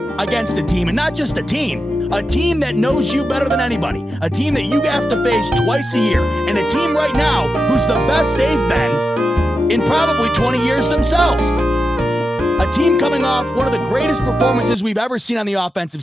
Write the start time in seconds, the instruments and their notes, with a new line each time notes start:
Already playing: upright bass D#2, cuban tres A#4
0.07 nylon-string guitar D#3 G3 D4 G4
0.27 nylon-string guitar G3 D4 G4, cuban tres D5
0.47 nylon-string guitar D#3 G3 D4 G4
0.67 upright bass A#1, nylon-string guitar G3 D4 G4
0.88 muted nylon-string guitar stroke
1.08 nylon-string guitar G3 D4 G4
1.29 upright bass A#1, nylon-string guitar D#3 G3 D4 G4
1.69 nylon-string guitar F3 G#3 D4 F4
1.89 nylon-string guitar G#3 D4 F4
2.09 nylon-string guitar F3 G#3 D4 F4
2.29 upright bass D2, nylon-string guitar G#3 D4 F4
2.50 muted nylon-string guitar stroke
2.69 nylon-string guitar G#3 D4 F4
2.89 upright bass D#2, nylon-string guitar F3 G#3 D4 F4
3.09 cuban tres D5
3.30 nylon-string guitar D#3 G3 D4 G4
3.50 nylon-string guitar G3 D4 G4, cuban tres F5
3.70 nylon-string guitar D#3 G3 D4 G4
3.90 upright bass G2, nylon-string guitar G3 D4 G4
4.12 muted nylon-string guitar stroke
4.31 nylon-string guitar G3 D4 G4
4.50 upright bass A#1, nylon-string guitar D#3 G3 D4 G4
4.72 cuban tres D#5
4.92 nylon-string guitar F3 G#3 D4 F4, cuban tres D5
5.12 nylon-string guitar G#3 D4 F4, cuban tres F5
5.31 nylon-string guitar F3 G#3 D4 F4, cuban tres A#5
5.52 upright bass A#2, nylon-string guitar G#3 D4 F4, cuban tres G5
5.73 cuban tres G#5, muted nylon-string guitar stroke
5.92 nylon-string guitar G#3 D4 F4, trumpet C5
6.13 upright bass D#2, nylon-string guitar F3 G#3 D4 F4
6.53 nylon-string guitar D#3 G3 D4 G4, trumpet A#4
6.74 cuban tres A#4, trumpet D5
6.95 trumpet C5
7.14 upright bass A#1, cuban tres G4, trumpet A#4
7.34 muted nylon-string guitar stroke
7.54 nylon-string guitar G3 D4 G4, trumpet G4, cuban tres D#5
7.74 upright bass A#1, nylon-string guitar D#3 G3 D4 G4
7.95 nylon-string guitar G3 D4 G4, cuban tres F4, trumpet A#4
8.15 nylon-string guitar F3 G#3 D4 F4, cuban tres D4
8.35 cuban tres G#4, trumpet A#4
8.76 upright bass A#2, cuban tres D5
8.96 muted nylon-string guitar stroke
9.16 nylon-string guitar G#3 D4 F4, cuban tres G#4, trumpet C5
9.36 upright bass D#2, nylon-string guitar F3 G#3 D4 F4
9.56 nylon-string guitar G#3 D4 F4
9.76 nylon-string guitar D#3 G3 D4 G4, trumpet A#4
9.96 cuban tres A#4, trumpet D5
10.37 upright bass A#1, cuban tres G4, trumpet C5
10.58 trumpet A#4, muted nylon-string guitar stroke
10.78 nylon-string guitar G3 D4 G4, cuban tres D#5
10.97 upright bass A#1, nylon-string guitar D#3 G3 D4 G4
11.18 nylon-string guitar G3 D4 G4, cuban tres F4, trumpet G#4
11.38 nylon-string guitar F3 G#3 D4 F4, cuban tres D4
11.58 cuban tres G#4, trumpet C5
11.98 upright bass A#2, trumpet A#4, cuban tres D5
12.20 muted nylon-string guitar stroke
12.39 upright bass F2, nylon-string guitar G#3 D4 F4, cuban tres G#4, trumpet C5
12.58 upright bass D#2, nylon-string guitar F3 G#3 D4 F4
12.80 nylon-string guitar G#3 D4 F4
12.99 nylon-string guitar D#3 G3 D4 G4, trumpet A#4
13.20 cuban tres A#4, trumpet D5
13.42 trumpet C5
13.59 upright bass A#1, cuban tres G4, trumpet A#4
13.80 muted nylon-string guitar stroke
14.00 nylon-string guitar G3 D4 G4, trumpet G4, cuban tres D#5
14.20 upright bass A#1, nylon-string guitar D#3 G3 D4 G4
14.40 nylon-string guitar G3 D4 G4, cuban tres F4, trumpet A#4
14.59 nylon-string guitar F3 G#3 D4 F4, cuban tres D4